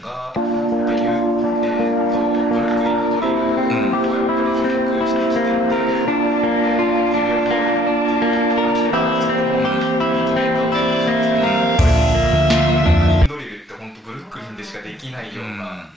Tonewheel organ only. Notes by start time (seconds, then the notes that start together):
0.36 A#3 D4 F4 D5 A5
3.23 C4 E4 G4 C5
6.07 D4 F4 D5 A5
8.93 E3 A#3 C4 G4 C5
11.80 D3 F3 A#3 F4